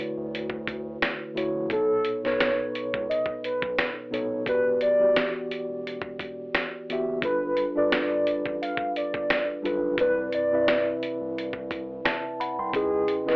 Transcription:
0.00 1.34 D3 medium
0.00 1.35 A3 medium
0.00 1.36 E4 medium
0.00 1.37 F#4 medium
0.00 0.58 B4 medium
0.00 1.38 C#5 medium
0.17 0.97 D2 medium
0.35 closed hi-hat medium
0.50 kick medium
0.67 kick medium
0.67 closed hi-hat medium
1.02 finger snap medium
1.02 snare loud
1.02 closed hi-hat medium
1.34 1.63 D3 medium
1.34 1.64 A3 medium
1.34 1.64 E4 medium
1.34 1.65 F#4 medium
1.34 1.65 C#5 medium
1.34 closed hi-hat medium
1.55 1.69 A#1 medium
1.70 2.02 B1 loud
1.70 2.12 B2 medium
1.70 2.12 B3 medium
1.70 2.13 D#4 medium
1.70 2.21 A4 loud
1.70 2.13 A4 medium
1.70 2.14 C#5 medium
1.70 kick loud
1.70 closed hi-hat medium
2.05 closed hi-hat medium
2.23 3.33 B2 medium
2.23 3.33 B3 medium
2.23 3.33 D#4 medium
2.23 3.34 A4 medium
2.23 3.34 B4 medium
2.23 3.11 C#5 medium
2.23 snare soft
2.40 finger snap medium
2.40 snare loud
2.40 closed hi-hat medium
2.75 closed hi-hat medium
2.94 3.08 C#2 medium
2.94 kick medium
3.09 3.40 D#5 medium
3.09 closed hi-hat medium
3.26 kick medium
3.44 3.94 B4 medium
3.44 closed hi-hat medium
3.62 3.77 B1 medium
3.62 kick medium
3.79 finger snap medium
3.79 snare loud
3.79 closed hi-hat medium
4.10 4.44 D#1 medium
4.10 4.39 B2 medium
4.10 4.40 B3 medium
4.10 4.40 D#4 medium
4.10 4.41 A4 medium
4.10 4.41 C#5 medium
4.10 closed hi-hat medium
4.45 4.78 E1 loud
4.45 4.88 E3 medium
4.45 4.88 B3 medium
4.45 4.88 F#4 medium
4.45 4.89 G4 medium
4.45 4.78 B4 loud
4.45 4.89 D5 medium
4.45 kick loud
4.45 closed hi-hat medium
4.81 5.32 D5 medium
4.81 closed hi-hat medium
4.99 6.09 E3 medium
4.99 6.09 B3 medium
4.99 6.09 F#4 medium
4.99 6.10 G4 medium
4.99 6.10 D5 medium
5.16 finger snap medium
5.16 snare loud
5.16 closed hi-hat medium
5.52 closed hi-hat medium
5.69 6.49 E1 medium
5.87 closed hi-hat medium
6.02 kick medium
6.20 kick medium
6.20 closed hi-hat medium
6.55 finger snap medium
6.55 snare loud
6.55 closed hi-hat medium
6.89 7.17 E3 medium
6.89 7.17 B3 medium
6.89 7.17 F#4 medium
6.89 7.18 G4 medium
6.89 7.18 E5 medium
6.89 closed hi-hat medium
7.07 7.21 F#1 medium
7.21 7.54 G1 medium
7.21 7.64 G3 medium
7.21 7.64 D4 medium
7.21 7.64 F4 medium
7.21 7.65 A4 medium
7.21 7.73 B4 loud
7.21 7.65 B4 medium
7.21 kick loud
7.21 closed hi-hat medium
7.57 closed hi-hat medium
7.75 8.84 G3 medium
7.75 8.85 D4 medium
7.75 8.85 F4 medium
7.75 8.86 A4 medium
7.75 8.86 B4 medium
7.75 8.57 D5 medium
7.92 finger snap medium
7.92 snare loud
7.92 closed hi-hat medium
8.27 closed hi-hat medium
8.46 8.60 A1 loud
8.46 kick medium
8.62 8.92 F5 medium
8.62 closed hi-hat medium
8.77 kick medium
8.96 9.46 D5 medium
8.96 closed hi-hat medium
9.14 9.28 G1 medium
9.14 kick medium
9.30 finger snap medium
9.30 snare loud
9.30 closed hi-hat medium
9.62 9.96 B1 medium
9.62 9.91 G3 medium
9.62 9.92 D4 medium
9.62 9.92 F4 medium
9.62 9.92 A4 medium
9.62 9.93 B4 medium
9.62 closed hi-hat medium
9.97 10.30 C2 loud
9.97 10.39 C3 medium
9.97 10.40 C4 medium
9.97 10.40 E4 medium
9.97 10.41 B4 medium
9.97 10.30 B4 loud
9.97 10.41 D5 medium
9.97 kick loud
9.97 closed hi-hat medium
10.32 10.84 D5 medium
10.32 closed hi-hat medium
10.51 11.60 C3 medium
10.51 11.61 C4 medium
10.51 11.61 E4 medium
10.51 11.62 B4 medium
10.51 11.62 E5 medium
10.68 finger snap medium
10.68 snare loud
10.68 closed hi-hat medium
11.03 closed hi-hat medium
11.21 12.01 C2 loud
11.38 closed hi-hat medium
11.53 kick medium
11.71 kick medium
11.71 closed hi-hat medium
12.05 12.38 E5 soft
12.05 12.38 A5 medium
12.05 finger snap medium
12.05 snare loud
12.05 closed hi-hat medium
12.40 12.58 F#5 medium
12.40 12.58 B5 medium
12.40 closed hi-hat medium
12.59 12.73 C2 medium
12.59 12.92 G5 medium
12.59 12.92 C6 medium
12.73 13.06 C#2 loud
12.73 13.15 C#3 medium
12.73 13.16 C#4 medium
12.73 13.16 E4 medium
12.73 13.25 G#4 loud
12.73 13.16 B4 medium
12.73 13.17 D#5 medium
12.73 kick loud
12.73 closed hi-hat medium
13.08 closed hi-hat medium
13.24 13.36 C#3 medium
13.24 13.36 C#4 medium
13.24 13.36 E4 medium
13.24 13.36 B4 medium
13.24 13.36 D#5 medium
13.28 13.36 B4 medium
13.28 snare soft

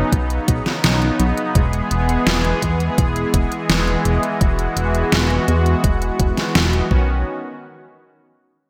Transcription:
0.00 1.51 C#3 medium
0.00 1.51 F#3 medium
0.00 6.87 B3 medium
0.00 1.51 D#4 medium
0.12 0.40 B1 medium
0.12 kick loud
0.12 closed hi-hat medium
0.30 closed hi-hat soft
0.48 0.62 B1 medium
0.48 kick loud
0.48 closed hi-hat loud
0.66 snare soft
0.66 closed hi-hat soft
0.84 1.11 B1 medium
0.84 snare loud
0.84 closed hi-hat medium
1.02 closed hi-hat soft
1.19 1.33 B1 medium
1.19 closed hi-hat loud
1.37 closed hi-hat soft
1.55 1.82 E1 loud
1.55 6.87 E3 medium
1.55 6.87 G#3 medium
1.55 4.38 G#4 loud
1.55 kick loud
1.55 closed hi-hat medium
1.73 closed hi-hat soft
1.91 2.18 E1 medium
1.91 closed hi-hat medium
2.09 closed hi-hat soft
2.27 2.54 E1 loud
2.27 snare loud
2.27 closed hi-hat medium
2.45 closed hi-hat soft
2.62 2.90 E2 loud
2.62 kick medium
2.62 closed hi-hat medium
2.80 closed hi-hat soft
2.98 3.25 E1 medium
2.98 kick loud
2.98 closed hi-hat medium
3.16 closed hi-hat soft
3.34 3.47 E1 medium
3.34 kick loud
3.34 closed hi-hat loud
3.52 closed hi-hat soft
3.69 3.97 E1 medium
3.69 snare loud
3.69 closed hi-hat medium
3.87 closed hi-hat soft
4.05 4.19 E1 loud
4.05 closed hi-hat loud
4.23 closed hi-hat soft
4.41 4.68 E1 loud
4.41 6.88 F#4 medium
4.41 kick loud
4.41 closed hi-hat medium
4.59 closed hi-hat soft
4.77 5.04 E1 medium
4.77 closed hi-hat medium
4.95 closed hi-hat soft
5.12 5.39 E1 medium
5.12 snare loud
5.12 closed hi-hat medium
5.30 closed hi-hat soft
5.48 5.75 E2 loud
5.48 closed hi-hat medium
5.66 closed hi-hat soft
5.84 6.11 E1 medium
5.84 kick loud
5.84 closed hi-hat medium
6.02 closed hi-hat soft
6.20 6.33 E1 medium
6.20 kick loud
6.20 closed hi-hat loud
6.37 snare soft
6.37 closed hi-hat soft
6.55 6.82 E1 loud
6.55 snare loud
6.55 closed hi-hat medium
6.73 closed hi-hat soft
6.91 7.24 B1 medium
6.91 7.24 D#3 medium
6.91 7.24 B3 medium
6.91 7.24 C#4 medium
6.91 7.24 F#4 medium
6.91 kick loud

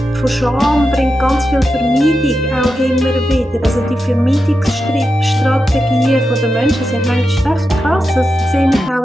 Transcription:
0.00 0.56 A#1 medium
0.00 3.59 D4 soft
0.00 3.60 D4 medium
0.00 3.60 G#4 medium
0.00 3.60 G#4 soft
0.00 3.60 C5 medium
0.27 closed hi-hat soft
0.59 1.58 C2 medium
0.59 0.81 A#2 soft
0.59 0.80 G#3 medium
0.59 0.80 C4 medium
0.59 0.80 D4 medium
0.59 0.94 F5 medium
0.59 snare loud
0.59 closed hi-hat medium
0.94 1.61 G5 medium
0.94 closed hi-hat soft
1.29 snare soft
1.29 closed hi-hat soft
1.62 2.60 D2 medium
1.62 1.96 F5 medium
1.62 kick loud
1.62 closed hi-hat medium
1.96 closed hi-hat medium
2.01 2.96 C5 medium
2.30 closed hi-hat soft
2.63 3.62 F2 medium
2.63 2.84 A#2 soft
2.63 2.84 G#3 medium
2.63 2.83 C4 medium
2.63 2.83 D4 medium
2.63 snare loud
2.63 closed hi-hat medium
2.98 3.32 G#4 medium
2.98 closed hi-hat medium
3.31 kick medium
3.31 closed hi-hat soft
3.62 4.63 G2 medium
3.62 3.85 C3 medium
3.62 3.85 A#3 medium
3.62 7.66 D#4 medium
3.62 7.67 D#4 medium
3.62 3.85 D#4 medium
3.62 3.85 G4 medium
3.62 7.67 A#4 soft
3.62 7.67 A#4 medium
3.62 7.67 D5 medium
3.62 kick medium
3.62 closed hi-hat medium
3.99 closed hi-hat medium
4.33 snare soft
4.33 closed hi-hat soft
4.65 5.65 G#2 medium
4.65 4.87 C3 medium
4.65 4.86 A#3 medium
4.65 4.86 D#4 medium
4.65 4.86 G4 medium
4.65 snare medium
4.65 closed hi-hat medium
4.69 5.00 F5 medium
5.00 5.67 G5 medium
5.00 closed hi-hat medium
5.34 snare soft
5.34 closed hi-hat medium
5.67 6.66 A#2 medium
5.67 kick loud
5.67 closed hi-hat medium
5.72 6.03 F5 medium
6.02 closed hi-hat medium
6.06 7.02 C5 medium
6.35 closed hi-hat medium
6.68 7.68 G2 medium
6.68 6.90 C3 soft
6.68 6.90 A#3 medium
6.68 6.90 D#4 medium
6.68 6.89 G4 medium
6.68 snare medium
6.68 closed hi-hat medium
7.04 7.38 A#4 medium
7.04 closed hi-hat medium
7.37 kick medium
7.37 closed hi-hat medium
7.70 8.70 F2 medium
7.70 8.06 E3 medium
7.70 7.91 F3 medium
7.70 8.06 G#3 medium
7.70 7.92 A3 medium
7.70 8.88 D#4 medium
7.70 7.92 D#4 medium
7.70 8.88 G4 soft
7.70 7.92 G4 medium
7.70 8.06 A#4 medium
7.70 8.88 A5 medium
7.70 kick medium
7.70 closed hi-hat medium
8.04 8.88 D#4 medium
8.04 8.88 G4 medium
8.04 8.88 A5 medium
8.04 closed hi-hat medium
8.09 8.73 G5 medium
8.38 snare soft
8.38 closed hi-hat soft
8.72 8.88 D#2 medium
8.72 8.88 F3 medium
8.72 8.88 A3 medium
8.72 8.88 D#4 medium
8.72 8.88 G4 medium
8.72 snare loud
8.72 closed hi-hat medium
8.78 8.88 C6 medium

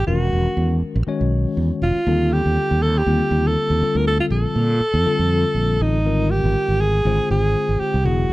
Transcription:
0.07 0.31 E1 medium
0.07 0.98 D#3 medium
0.07 0.98 G#3 soft
0.07 0.98 C#4 medium
0.07 0.78 F#4 medium
0.07 0.98 F#4 medium
0.07 0.98 A#4 medium
0.33 0.46 E1 medium
0.57 0.81 E2 medium
0.82 muted fretless electric bass stroke soft
0.95 1.06 B1 medium
1.07 1.98 D#3 medium
1.07 1.98 G#3 medium
1.07 1.98 C#4 medium
1.07 1.99 F#4 medium
1.07 1.99 C#5 medium
1.07 muted fretless electric bass stroke soft
1.21 1.44 B1 medium
1.57 1.70 E2 medium
1.82 1.95 E1 medium
1.82 2.34 F4 medium
1.96 muted fretless electric bass stroke soft
2.07 2.44 D#2 medium
2.07 2.98 D3 medium
2.07 2.98 G3 soft
2.07 2.98 C4 soft
2.07 2.98 F4 soft
2.07 2.98 A4 medium
2.33 2.84 G4 medium
2.46 2.56 D#2 medium
2.71 3.05 D#2 medium
2.82 2.99 A4 medium
2.98 3.49 G4 medium
3.06 3.20 D#2 medium
3.06 3.81 D3 medium
3.06 3.81 G3 medium
3.06 3.82 A#3 medium
3.06 3.81 C4 medium
3.06 3.82 F4 medium
3.31 3.55 D#2 medium
3.47 3.98 A4 medium
3.70 3.81 D#2 medium
3.82 4.72 D3 medium
3.82 4.72 G3 medium
3.82 4.73 C4 medium
3.82 4.73 F4 medium
3.82 4.73 A4 medium
3.82 muted fretless electric bass stroke soft
3.95 4.19 D2 medium
3.95 4.07 A#4 medium
4.07 4.20 A4 medium
4.20 4.25 F4 medium
4.30 4.44 A#1 medium
4.30 5.84 A4 loud
4.56 4.80 A#2 medium
4.80 muted fretless electric bass stroke soft
4.94 5.05 F2 medium
5.05 5.96 D3 medium
5.05 5.97 G3 medium
5.05 5.97 C4 medium
5.05 5.97 F4 medium
5.05 5.97 A4 medium
5.05 muted fretless electric bass stroke soft
5.19 5.43 F2 medium
5.54 5.78 A#1 medium
5.80 6.05 A1 medium
5.80 6.32 D#4 medium
6.05 6.42 G#1 medium
6.05 6.96 D3 medium
6.05 6.96 G3 medium
6.05 6.96 C4 soft
6.05 6.97 F4 soft
6.05 6.97 A#4 medium
6.31 6.82 G4 medium
6.44 6.55 G#1 medium
6.68 7.03 G#1 medium
6.81 7.30 G#4 loud
7.05 7.18 G#1 medium
7.05 7.96 D3 medium
7.05 7.96 G#3 medium
7.05 7.96 C4 medium
7.05 7.96 F4 medium
7.05 7.97 C5 medium
7.30 7.54 G#1 medium
7.30 7.81 G#4 medium
7.69 7.79 G#1 medium
7.80 8.07 G4 medium
7.80 muted fretless electric bass stroke soft
7.94 8.04 C2 medium
8.04 8.29 E1 medium
8.04 8.32 C#3 medium
8.04 8.32 F#3 medium
8.04 8.32 B3 medium
8.04 8.32 E4 medium
8.04 8.32 F#4 medium
8.04 8.32 G#4 medium

